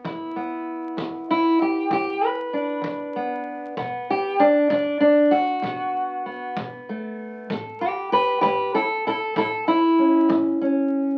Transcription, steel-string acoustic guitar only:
Already playing: B3
0.04 E2 E4
0.36 B3
0.97 E2
1.31 E4
1.62 G4
1.90 E2 G4
2.26 B4
2.53 D4
2.81 E2
3.16 B3
3.77 B2 B3
4.10 G4
4.40 D4
4.70 B2 D4
5.00 D4
5.31 F#4
5.62 B2 B3
6.26 B3
6.57 B2
6.89 A3
7.50 A2 A4
7.81 G4 B4
8.12 G4 B4
8.41 A2 G4 B4
8.75 E4 A4
9.07 E4 A4
9.37 A2 E4 A4
9.68 E4
9.99 C#4
10.29 A2
10.61 C#4

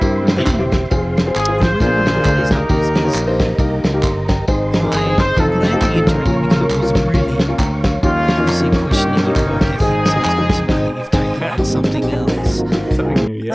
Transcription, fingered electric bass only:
0.02 G2
0.47 E1
0.91 F1
1.36 G#1
1.81 A#1
2.26 D2
2.69 D#2
3.14 A#1
3.58 C2
3.84 C#2
4.03 G1
4.48 G#1
4.93 G1
5.37 F1
5.82 A1
6.26 A#1
6.69 C2
7.14 C#2
7.59 D2
8.03 D#2
8.47 F2
8.91 G2
9.36 G1
9.80 G#1
10.25 F2
10.69 G#1
11.13 G#1
11.58 G#1
12.02 A#1
12.46 G#1
12.91 C2

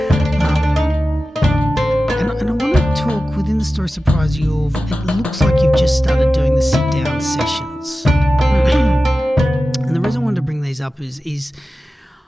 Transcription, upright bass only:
0.11 D2
1.42 A1
1.76 A1
2.74 D2
4.08 A1
4.41 A1
5.41 C2
6.73 E2
8.06 C2
9.38 C3

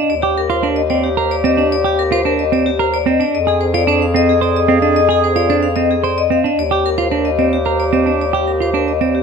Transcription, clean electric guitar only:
Already playing: D4
0.23 G4
0.50 F4
0.63 D4
0.90 C4
1.17 A#4
1.44 C4
1.57 D4
1.84 G4
2.12 F4
2.25 D4
2.52 C4
2.79 A#4
3.06 C4
3.20 D4
3.47 G#4
3.74 F4
3.87 D4
4.14 C4
4.41 C5
4.68 C4
4.82 D4
5.09 G#4
5.36 F4
5.50 D4
5.76 C4
6.04 C5
6.30 C4
6.44 D4
6.71 G4
6.98 F4
7.11 D4
7.39 C4
7.66 A#4
7.93 C4
8.06 D4
8.33 G4
8.60 F4
8.74 D4
9.01 C4

